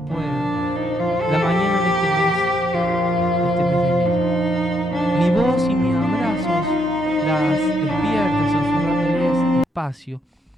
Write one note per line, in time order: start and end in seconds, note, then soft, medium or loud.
0.00 0.14 F2 soft
0.00 0.15 D3 soft
0.00 1.84 A#3 soft
0.00 1.41 D4 soft
0.11 2.72 A#1 soft
0.11 0.77 D4 medium
0.56 3.16 F2 soft
0.76 1.01 D#4 medium
0.99 2.28 F3 soft
0.99 1.23 F4 medium
1.21 1.44 A4 medium
1.42 4.04 D4 soft
1.42 2.76 G4 medium
1.86 4.49 A#3 soft
2.29 3.60 F3 soft
2.73 5.39 A#1 soft
2.73 4.07 F4 medium
3.17 5.39 F2 soft
3.61 4.91 F3 soft
4.06 5.39 D4 soft
4.06 4.92 D#4 medium
4.50 5.39 A#3 soft
4.92 5.39 F3 soft
4.92 5.35 D4 medium
5.37 7.88 A1 soft
5.37 6.03 C4 medium
5.79 7.93 A2 soft
6.01 6.25 D4 medium
6.20 7.45 F#3 soft
6.20 6.44 D#4 medium
6.45 6.64 F4 medium
6.63 9.16 D#4 soft
6.63 7.92 D#4 medium
7.04 9.60 C4 soft
7.46 7.92 F#3 soft
7.89 9.64 A1 medium
7.89 9.16 D4 medium
8.31 9.64 A2 soft
8.75 9.64 F3 soft
9.16 9.64 C4 medium
9.16 9.64 D#4 soft